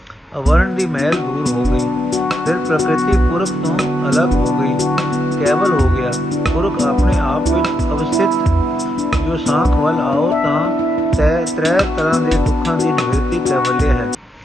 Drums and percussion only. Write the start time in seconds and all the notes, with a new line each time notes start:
0.46 shaker
0.79 shaker
0.98 shaker
1.12 cross-stick, shaker
1.46 shaker
1.65 shaker
1.79 shaker
2.12 shaker
2.31 cross-stick, shaker
2.46 shaker
2.65 shaker
2.79 shaker
2.98 shaker
3.13 shaker
3.46 shaker
3.65 shaker
3.79 cross-stick, shaker
4.12 shaker
4.31 shaker
4.46 shaker
4.79 shaker
4.98 cross-stick, shaker
5.13 shaker
5.32 shaker
5.46 shaker
5.65 shaker
5.79 kick, shaker
6.13 shaker
6.32 shaker
6.45 kick, cross-stick, udu, shaker
6.79 shaker
6.98 shaker
7.12 kick, shaker
7.45 udu, shaker
7.65 cross-stick, shaker
7.79 kick, shaker
7.98 shaker
8.12 shaker
8.31 shaker
8.46 kick, shaker
8.79 shaker
8.98 shaker
9.12 kick, cross-stick, udu, shaker
9.46 shaker
9.65 shaker
11.13 kick, shaker
11.47 shaker
11.65 closed hi-hat, shaker
11.79 kick, cross-stick, shaker
11.98 closed hi-hat
12.13 shaker
12.31 closed hi-hat, shaker
12.46 kick, shaker
12.65 closed hi-hat
12.80 shaker
12.98 cross-stick, closed hi-hat, shaker
13.13 kick, shaker
13.32 shaker
13.46 shaker
13.65 closed hi-hat, shaker
13.79 kick, shaker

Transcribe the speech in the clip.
ਅਵਰਣ ਦੀ ਮੈਲ ਦੂਰ ਹੋ ਗਈ। ਫਿਰ ਪ੍ਰਕਿਰਤੀ ਪੁਰਖ ਤੋਂ ਅਲੱਗ ਹੋ ਗਈ। ਕੇਵਲ ਹੋ ਗਿਆ। ਪੁਰਖ ਆਪਣੇ ਆਪ ਵਿੱਚ ਅਵਸਥਿਤ। ਜੋ ਸਾਖ ਵੱਲ ਆਓ ਤਾਂ ਤੈ, ਤ੍ਰੈ ਤਰ੍ਹਾਂ ਦੇ ਦੁੱਖਾਂ ਦੀ ਨਿਵਰਤੀ ਕੈਵਲਿਆ ਹੈ।